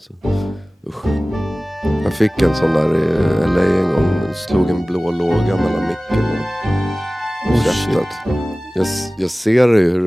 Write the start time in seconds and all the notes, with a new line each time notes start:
0.24 G1 G2 G3 A#3 D4 G4 A4
1.04 D2 D3 G3 A#3 D4 G4 A4 A#5
1.30 G1 G2 G3 A#3 D4 G4 A4 D5 A5
1.84 D2 D3 G3 A#3 D4 G4 A4
2.01 A#5
2.10 A5
2.20 G5
2.28 A5
2.37 C2 C3 D#3 G3 C4 D#4 G4 C5 D#5 G5
2.93 G4 C5 D#5
3.17 G1 G2 D#3 G3 C4 D#4 G4
3.43 C2 C3 D#3 C4 D#4 G4 C5 D#5 G5
3.96 G1 G2 D#3 G3 C4 D#4 G4
4.50 D2 D3 A3 C4 D4 F#4 F#5
5.29 A1 A2 D3 A3 C4 D4 F#4 A#5
5.56 D2 D3 A3 C4 D4 F#4 C5 F#5 A5
5.82 A#5
6.10 A1 A2 D3 A3 C4 D4 F#4 F#5 A5 C6
6.64 G1 G2 D3 G3 A#3 D4 G4 G5
7.19 A5
7.45 D2 D3 G3 A#3 D4 G4
7.72 G1 G2 D3 G3 A#3 D4 G4 G5
8.26 D2 D3 A3 C4 D4 F#4 A5
8.80 G1 G2 A#3 D4 G4 G5 A#5